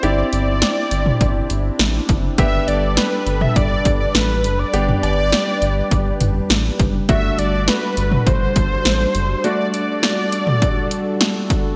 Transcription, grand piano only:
\new Staff \with { instrumentName = "Grand piano" } { \time 4/4 \key g \major \tempo 4 = 102 <c' e' g'>1 | <b d' g'>1 | <b d' g'>1 | <a d' fis'>1 |
<a d' fis'>1 | }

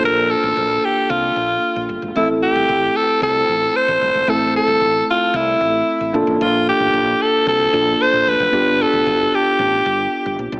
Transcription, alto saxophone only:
\new Staff \with { instrumentName = "Alto saxophone" } { \time 4/4 \key a \phrygian \tempo 4 = 113 bes'8 a'4 g'8 f'4. r8 | e'8 g'4 a'8 a'4 c''4 | a'8 a'4 f'8 e'4. r8 | f'8 g'4 a'8 a'4 c''8 b'8~ |
b'8 a'4 g'2 r8 | }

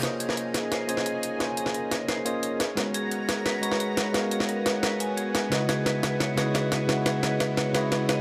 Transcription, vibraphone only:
\new Staff \with { instrumentName = "Vibraphone" } { \time 4/4 \key bes \phrygian \tempo 4 = 175 r8 aes'8 bes'8 r8 c''8 aes'8 aes'8 r8 | r8 aes'8 bes'8 r8 c''8 aes'8 aes'8 r8 | r8 aes'8 bes'8 r8 ces''8 aes'8 aes'8 r8 | r8 aes'8 bes'8 r8 ces''8 aes''8 aes'8 r8 |
r8 aes'8 ces''8 r8 des''8 aes'8 aes'8 ees''8 | r8 aes'8 ces''8 r8 des''8 aes'8 aes'8 ees''8 | }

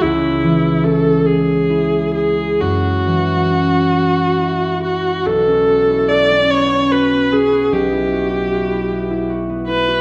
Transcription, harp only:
\new Staff \with { instrumentName = "Harp" } { \time 6/8 \key cis \minor \tempo 4. = 48 <cis, e' gis'>8 e8 cis'8 gis'8 e'8 gis'8 | fis,8 e8 cis'8 fis'8 e'8 fis'8 | \key e \mixolydian b,,16 cis'16 fis'16 e'16 fis'16 cis'16 b16 cis'16 fis'16 b16 cis'16 fis'16 | b,,16 e'16 fis'16 e'16 fis'16 e'16 b16 e'16 fis'16 b16 e'16 fis'16 | }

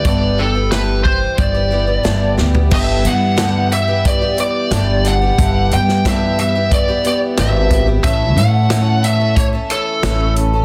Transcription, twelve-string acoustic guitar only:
\new Staff \with { instrumentName = "Twelve-string acoustic guitar" } { \clef bass \time 4/4 \key g \lydian \tempo 4 = 90 <g, d e g b g'>8 <e g b g'>16 <e g b g'>16 <g, d e g b g'>8 <e g g'>8. <e g b g'>16 <e g b g'>16 <e g b g'>16 <g, d e g b g'>8 <e g b g'>16 <e g b g'>16 | <g, d e g b g'>8 <e g b g'>8 <g, d e g b g'>8 <e g b g'>16 <e g b g'>8 <e g b g'>16 <e g b g'>8 <g, d e g b g'>8. <e g b g'>16 | <g, d e g b g'>8 <e g b g'>8 <g, d e g b g'>8 <e g b g'>16 <e g b g'>8 <e g b g'>16 <e g b g'>8 <g, d e g b g'>8. <e g b g'>16 | <a, e a cis' a'>8 <e a cis' a'>8 <a, e a cis' a'>8 <e a cis' a'>16 <a cis' a'>8 <a cis' a'>16 <e a cis' a'>8 <a, e a cis' a'>8. <a cis' a'>16 | }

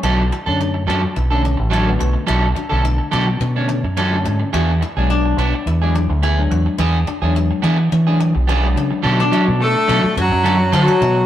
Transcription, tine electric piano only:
<<
  \new Staff \with { instrumentName = "Tine electric piano" } { \time 4/4 \key b \dorian \tempo 4 = 106 r1 | r1 | r1 | r2. b''4 |
r1 | }
  \new Staff \with { instrumentName = "Tine electric piano" } { \clef bass \time 4/4 \key b \dorian r8. <d a cis'>8. r8. <d a cis'>8 r8 <d a b>8. | r8. <d a d'>8. r8. <d a cis'>8 r8 <d a cis'>8. | r8. <fis gis d'>8. r8. <fis gis e'>8 r8 <fis gis d'>8. | r8. <fis gis d'>8. r8. <fis gis d'>8 r8 <fis gis d'>8. |
r1 | }
>>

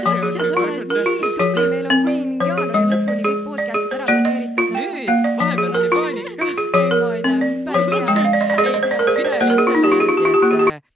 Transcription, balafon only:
<<
  \new Staff \with { instrumentName = "Balafon" } { \time 4/4 \key f \dorian \tempo 4 = 90 << { <d'' f''>16 aes'16 bes'8. bes'8 aes'16 aes'16 bes'8. d''8 c''16 aes'16~ | aes'16 c''16 d''8. d''8 c''16 d''16 ees''8. g''8 f''16 d''16~ | d''16 aes'16 bes'8. r8 aes'16 aes'16 bes'8. d''8 c''16 aes'16~ | aes'16 r2. r8. | } \\ { r1 | r1 | r1 | g''32 ees''32 f''32 d''32 ees''32 d''32 ees''32 c''32 ees''32 c''32 d''32 bes'32 c''32 d''32 c''32 d''32 c''32 bes'32 aes'32 f'32 ees'32 g'16 aes'32 f'32 g'32 f'32 g'32 f'32 aes'32 g'16 | } >> }
  \new Staff \with { instrumentName = "Balafon" } { \time 4/4 \key f \dorian f8 r16 f'8 r16 f'8 f8 r16 c'8 r16 f8 | aes8 r16 aes'8 r16 aes'8 bes8 r16 f'8 r16 bes8 | f8 r16 f'8 r16 f'8 f8 r16 c'8 r16 f8 | aes8 r16 aes'8 r16 aes'8 bes8 r16 f'8 r16 bes8 | }
>>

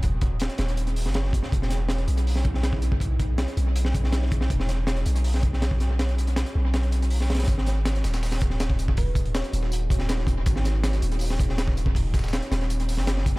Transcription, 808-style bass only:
\new Staff \with { instrumentName = "808-style bass" } { \clef bass \time 4/4 \key gis \minor \tempo 4 = 161 dis,,4~ dis,,16 r16 dis,,4~ dis,,16 fis,,4 r16 | e,,4. b,,2~ b,,8~ | b,,4~ b,,16 r16 b,,2~ b,,8 | e,,4. b,,2~ b,,8~ |
b,,4~ b,,16 r16 b,,2~ b,,8 | gis,,4. dis,,2~ dis,,8~ | dis,,4~ dis,,16 r16 dis,,2~ dis,,8 | gis,,4. dis,,2~ dis,,8~ |
dis,,4~ dis,,16 r16 dis,,4~ dis,,16 fis,,4 r16 | }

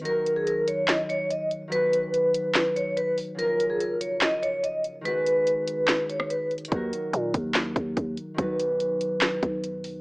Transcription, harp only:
\new Staff \with { instrumentName = "Harp" } { \time 4/4 \key ees \minor \tempo 4 = 144 <ees ges bes ges' bes'>1 | <dis fis b fis' b'>1 | <des f bes f' bes'>1 | <ees aes ces' ges' ces''>1 |
<ees ges bes ges' bes'>1 | <dis fis b fis' b'>1 | }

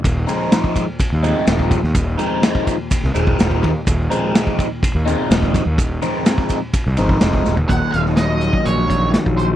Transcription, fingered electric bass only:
\new Staff \with { instrumentName = "Fingered electric bass" } { \clef bass \time 4/4 \key f \phrygian \tempo 4 = 125 ees,,8 r4. r16 ees,8 r16 ees,,8. ees,16 | ees,,8 r4. r16 c,16 ees,,8 ees,,8 ees,16 r16 | ees,,8 r4. r16 ees,8 r16 ees,,8. ees,16 | ees,,8 r4. r16 c,16 aes,,8 f,,8 ees,,8 |
ees,,16 r16 ees,,4. bes,,4~ bes,,16 bes,,8. | }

